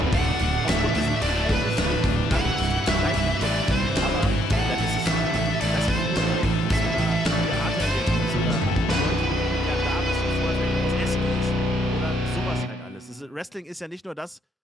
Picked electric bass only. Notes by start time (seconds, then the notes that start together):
0.13 D1
0.41 D1
0.69 D1
0.96 D2
1.22 D1
1.78 D1
2.04 D1
2.31 C1
2.59 C1
2.87 C1
3.15 C1
3.42 A1
3.68 C2
3.96 C1
4.23 G#1
4.51 A1
4.79 A1
5.06 A1
5.34 A1
5.62 A1
6.17 A1
6.43 A1
6.71 A1
6.98 A1
7.25 A1
7.53 A1
7.80 G1
8.08 A1
8.35 A1
8.63 A1
8.90 B0